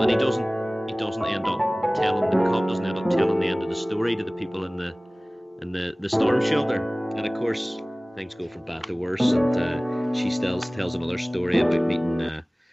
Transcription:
Already playing: A2 E4 C#5
0.01 A3 F#4
0.08 B4 C#5
1.21 E5 C#6
1.44 B5
1.59 C#5 A5
1.83 B4 G#5
1.98 A4 F#5
2.22 G#4 E5
2.32 F#3 C#4 F4
2.38 G#4 A#4
3.05 F3
3.09 C4 E4
3.17 G4 A4
6.13 A2 A3
6.20 C#4 F#4
6.28 B4
9.20 B2
9.24 B3 D4
9.31 A4
9.35 C#5
11.53 E3 B3 F#4
11.59 G#4 D5
11.66 A4

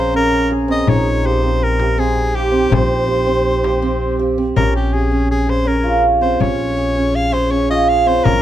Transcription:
Already playing: A#1 A#3 C#4 G#4 A#4 C5
0.14 C#4 A#4
0.32 frame drum
0.51 G#4, frame drum
0.68 C4 D#5
0.87 A#1 D#4 C#5, frame drum
1.24 G4 C5, frame drum
1.43 C4
1.63 A#4
1.80 G4, frame drum
1.98 C4 G#4
2.17 frame drum
2.35 G4, frame drum
2.52 C4
2.70 A#1 C4, frame drum
2.74 C5
3.07 G4, frame drum
3.27 C4, frame drum
3.63 G4, frame drum
3.82 C4, frame drum
4.19 G4
4.38 C4, frame drum
4.56 A#1 C#4 A#4, frame drum
4.75 G4, frame drum
4.93 G#4
5.11 C#4
5.31 G#4, frame drum
5.47 G#4 C5, frame drum
5.65 C#4 A#4
5.84 F4
6.21 C4 C5
6.40 A#1 C#4 C#5, frame drum
6.59 frame drum
6.77 G#4
6.96 C#4
7.15 F5, frame drum
7.32 G#4 C5, frame drum
7.51 C#4 C#5
7.69 F4 D#5
7.89 F5
8.06 C4 C5
8.24 A#1 C#4 A#4, frame drum

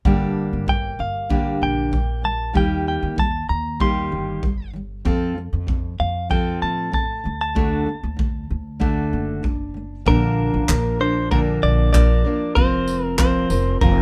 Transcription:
0.05 G1 G2 D3 G3 A#3 D4 G4, kick
0.53 G1
0.66 G2 D3 G3 G5, kick
0.99 G1 F5
1.29 G2 D3 G3 A#3 D4 G4, kick
1.62 A#1 G5
1.92 G2 D3 G3, kick
2.22 G2 D3 G3 A5
2.53 D#2 D#3 G3 A#3 D#4 G4 G5, kick
2.88 G5
3.03 D#2
3.16 D#3 G3 A5, kick
3.49 D#2 A#5
3.80 D#3 G3 A#3 D#4 G4 C6, kick
4.12 G1
4.43 D#3 G3, kick
4.73 D#3 G3
5.05 F2 F3 C4 F4 A4, kick
5.35 F3 C4
5.53 F2
5.67 F3 C4, kick
6.00 F2 F5
6.29 F3 C4 F4 A4 G5, kick
6.62 A2 A5
6.92 F3 C4 A5, kick
7.24 D2 D3 A3
7.41 A5
7.55 D3 A3 D4 F#4 A4, kick
7.86 D3 A3
8.03 D2
8.17 D3 A3, kick
8.50 D2
8.79 D3 A3 D4 F#4 A4, kick
9.13 F#1
9.43 D3 A3, kick
9.74 D3 A3
10.06 A#1 A#2 D3 F3 A#3 D4 A#4, kick
10.54 A1
10.68 A#1 F3 A#3 D4 A#4, kick, clap
10.99 F3 A#3 D4 A#4 C5
11.31 A#2 D3 F3 A#3 D4 A#4, kick
11.63 A#1 D5
11.92 F3 A#3 D4 A#4 D5, kick, clap
12.24 F3 A#3 D4 A#4
12.55 F1 F3 C4 F4 A#4 C5, kick
12.88 tambourine
13.04 A#4
13.18 F3 C4 F4 A#4 C5, kick, clap
13.50 F1 C4 F4 A#4, tambourine
13.81 F1 F3 C4 F4 A#4, kick

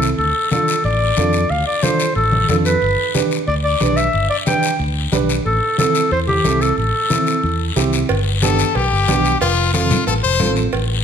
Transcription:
Already playing: C2
0.02 short guiro
0.18 D2 A4, long guiro
0.51 D4 F4 A4, high conga, short guiro
0.68 short guiro
0.84 A1 D5, long guiro
1.17 F2 D4 F4 A4, high conga, short guiro
1.33 short guiro
1.49 D2 F5, long guiro
1.67 D5
1.82 D4 F4 A4 C5, high conga, short guiro
1.99 short guiro
2.15 A1 A4, long guiro
2.32 high conga
2.49 F2 D4 F4 A4, high conga, short guiro
2.65 B4, short guiro
2.82 G1, long guiro
3.14 D4 G4 B4, high conga, short guiro
3.31 short guiro
3.47 D2 D5, long guiro
3.64 D5
3.80 B1 D4 G4 B4, high conga, short guiro
3.96 E5, short guiro
4.13 G1, long guiro
4.30 D5
4.46 D4 G4 B4 G5, high conga, short guiro
4.63 short guiro
4.79 D2, long guiro
5.12 B1 D4 G4 B4, high conga, short guiro
5.29 short guiro
5.46 A1 A4, long guiro
5.78 C4 E4 A4, high conga, short guiro
5.95 short guiro
6.11 E2 C5, long guiro
6.28 G4, high conga
6.44 C2 C4 E4 A4, high conga, short guiro
6.61 A4, short guiro
6.77 A1 A4, long guiro
7.10 C4 E4 A4, high conga, short guiro
7.27 short guiro
7.43 E2, long guiro
7.76 C2 C4 E4 G4, high conga, short guiro
7.93 short guiro
8.09 G1, cowbell, long guiro
8.42 B3 D4 G4 A4, cowbell, high conga, short guiro
8.59 short guiro
8.75 B1 G4, cowbell, long guiro
8.91 G1
9.08 B1 B3 D4 G4, cowbell, high conga, low timbale, short guiro
9.25 short guiro
9.41 F1 F4, cowbell, long guiro
9.74 C4 F4 A4, cowbell, high conga, short guiro
9.90 low conga, short guiro
10.07 A1 A4, cowbell, long guiro
10.23 F1 C5
10.39 A1 C4 F4 A4, cowbell, high conga, low conga, short guiro
10.56 short guiro
10.73 A1, cowbell, long guiro

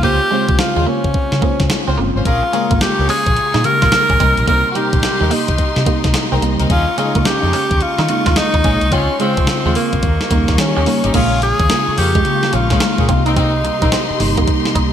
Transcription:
0.03 C#2 A#3 C#4 F4 G4 C5, kick
0.31 C#3 G#3 C4 C#4 F4 C5
0.49 C2, muted clean electric guitar stroke, kick
0.59 C#3 G#3 F4 C5, muted clean electric guitar stroke, snare
0.76 D#2 G#3 C#4 F4 C5
0.87 A#3 C#4
1.04 C#2, kick
1.14 muted fingered electric bass stroke, kick
1.32 C#3, snare
1.42 C#3 G#3 A#3 F4 C5, kick
1.60 C#2, kick, snare
1.70 muted clean electric guitar stroke, snare
1.87 C#2 C4 C#4 F4 C5
1.98 G1 C#3 G#3 A#3 C4 F4
2.15 G#1 C#4 F4 C5
2.25 A#1 G#3 C#4 F4 G#4 A#4 F5 A#5 C#6, kick, closed hi-hat
2.43 muted clean electric guitar stroke
2.53 C#3 G#3 A#3 C#4 F4 G#4 A#4, closed hi-hat
2.71 G#1 A#3, kick, closed hi-hat
2.81 C#3 G#3 A#3 F4 G4, snare, closed hi-hat
2.98 C#2 C#4 G#4 A#4
3.09 C#4 G#4, open hi-hat
3.26 A#1, kick, closed hi-hat
3.37 muted fingered electric bass stroke, closed hi-hat
3.54 A#2 D#4, snare
3.64 C#3 G#3 A#3 G4 A#4, muted clean electric guitar stroke, closed hi-hat
3.82 A#1 F4, kick, snare, closed hi-hat
3.92 muted clean electric guitar stroke, snare, closed hi-hat
4.10 A#1 C#4, kick
4.19 C2 C3 G3 A#3 C4 D#4 G4 A#4 D#5 C6, kick, closed hi-hat
4.37 A#1, closed hi-hat
4.47 C2 A#3 C4 D#4 A#4, kick, closed hi-hat
4.71 G3 C4 F#4
4.75 C3 G3 A#3 D#4 G4 A#4, closed hi-hat
4.93 A#1, muted clean electric guitar stroke, kick, closed hi-hat
5.03 C3 G3 A#3 D#4, muted clean electric guitar stroke, snare, closed hi-hat
5.21 D#2 G3 C4 D#4 A#4
5.31 A#3 D#4, open hi-hat
5.48 C2, kick, closed hi-hat
5.58 muted fingered electric bass stroke, kick, closed hi-hat
5.76 C3, snare
5.86 C3 G3 A#3 D#4, kick, closed hi-hat
6.04 C2, kick, snare, closed hi-hat
6.14 muted clean electric guitar stroke, snare, closed hi-hat
6.32 C2 C4 D#4 A#4
6.42 C2 C3 G3 A#3 D#4, closed hi-hat
6.59 C#2 C4 D#4 A#4, closed hi-hat
6.69 D#2 G#3 C#4 D#4 F4 G#4 C#6, kick, closed hi-hat
6.88 muted clean electric guitar stroke
6.97 C#3 G#3 A#3 C#4 D#4 F4 G#4, closed hi-hat
7.15 C#2 A#3, kick, closed hi-hat
7.25 C#3 G#3 A#3 C#4 G4, snare, closed hi-hat
7.33 D#4
7.43 F2 C#4 D#4 G#4
7.53 C#4, open hi-hat
7.71 D#2, kick, closed hi-hat
7.81 F4, muted fingered electric bass stroke, closed hi-hat
7.98 D#3 D#4, snare
8.09 C#3 G#3 A#3 D#4, muted clean electric guitar stroke, closed hi-hat
8.26 D#2 F4, kick, snare, closed hi-hat
8.36 D#4, muted clean electric guitar stroke, snare, closed hi-hat
8.54 D#2 D#4, kick
8.64 A#1 C#3 G#3 A#3 C#4 D#4 G#4, kick, closed hi-hat
8.81 C2, closed hi-hat
8.92 C#2 C4 C#4 F4 F5 C6, kick, closed hi-hat
9.20 C#3 G#3 C4 C#4 F4, closed hi-hat
9.37 C2, muted clean electric guitar stroke, kick, closed hi-hat
9.47 C#3 G#3 C4 F4, muted clean electric guitar stroke, snare, closed hi-hat
9.65 D#2 G#3 C4 C#4 F4
9.75 A#3, open hi-hat
9.93 C#2, kick, closed hi-hat
10.03 D#2 G4 D#5 A#5 C#6, kick, closed hi-hat
10.21 snare
10.31 D#2 C#3 G3 A#3 D#4, kick, closed hi-hat
10.48 D#2, kick, snare, closed hi-hat
10.58 D#3 C#4, muted clean electric guitar stroke, snare, closed hi-hat
10.76 D#2 C#4 D#4 G4
10.86 C#3 G3 A#3 D#4, open hi-hat
11.04 G#1 C#4 D#4 G4, closed hi-hat
11.14 A#1 C#3 G#3 A#3 C#4 F4 G#4 F5 A#5 C#6, kick, closed hi-hat, crash
11.42 G#4, muted clean electric guitar stroke, closed hi-hat
11.60 D#2 C#4, kick, closed hi-hat
11.69 C#3 G#3 A#3 F4, snare, closed hi-hat
11.88 muted fingered electric bass stroke
11.97 F2 A#3 C#4 G4 G#4, muted clean electric guitar stroke, open hi-hat
12.15 G#3, kick, closed hi-hat
12.25 C#3 G#3 A#3 F4, muted clean electric guitar stroke, closed hi-hat
12.43 snare
12.53 A#1 C#4 F4, closed hi-hat
12.70 C#3 G#3 A#3 C#4 G#4, kick, snare, closed hi-hat
12.80 muted clean electric guitar stroke, snare, closed hi-hat
12.98 A#2 A#3 C#4 G#4, kick
13.08 C2 C3 G3 A#3 C4 D#4 F4 G4 D#5 C6, kick, closed hi-hat
13.26 A#3 C4 D#4, closed hi-hat
13.36 A#3 C4 D#4, kick, closed hi-hat
13.64 C3 G3 A#3 D#4, muted clean electric guitar stroke, closed hi-hat
13.81 A#1 A#3 C4 D#4, kick, closed hi-hat
13.92 C4, snare, closed hi-hat
14.10 muted fingered electric bass stroke
14.20 G1 C3 G3 A#3 D#4, muted clean electric guitar stroke, open hi-hat
14.37 A#3, kick, closed hi-hat
14.47 muted clean electric guitar stroke, kick, closed hi-hat
14.65 C3 G3 A#3 D#4, snare
14.75 C2 D#4, kick, closed hi-hat

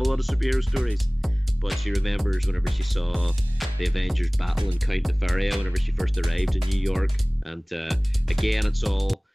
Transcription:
0.05 D#1, closed hi-hat, shaker
0.29 kick, shaker
0.43 closed hi-hat
0.52 D#1, closed hi-hat, shaker
0.66 D#1, snare
0.76 kick, snare, shaker
0.90 closed hi-hat
1.00 D#1, closed hi-hat, shaker
1.24 kick, shaker
1.47 D#1, closed hi-hat, shaker
1.71 kick, snare, clap, shaker
1.95 D#1, closed hi-hat, shaker
2.19 kick, shaker
2.33 closed hi-hat
2.43 D#1, closed hi-hat, shaker
2.57 D#1
2.67 kick, snare, shaker
2.80 snare
2.90 D#1, closed hi-hat, shaker
3.14 kick, open hi-hat
3.28 closed hi-hat
3.38 D#1, closed hi-hat, shaker
3.62 kick, snare, clap, shaker
3.85 D#1, closed hi-hat, shaker
4.10 kick, shaker
4.23 closed hi-hat
4.33 D#1, closed hi-hat, shaker
4.47 D#1, snare
4.57 kick, snare, shaker
4.71 closed hi-hat
4.81 D#1, closed hi-hat, shaker
5.05 kick, shaker
5.29 D#1, closed hi-hat, shaker
5.52 kick, snare, clap, shaker
5.76 D#1, closed hi-hat, shaker
6.00 kick, shaker
6.14 closed hi-hat
6.24 D#1, snare, closed hi-hat, shaker
6.38 D#1, closed hi-hat
6.48 kick, shaker
6.62 snare, shaker
6.71 D#1, closed hi-hat
6.86 shaker
6.95 kick, shaker
7.09 snare, closed hi-hat
7.19 D#1, closed hi-hat, shaker
7.91 kick, closed hi-hat, shaker
8.05 closed hi-hat
8.14 D#1, closed hi-hat, shaker
8.28 D#1, snare
8.38 kick, snare, closed hi-hat, shaker
8.52 closed hi-hat
8.62 D#1, closed hi-hat, shaker
8.85 kick, closed hi-hat, shaker
9.00 closed hi-hat
9.10 D#2, closed hi-hat, shaker

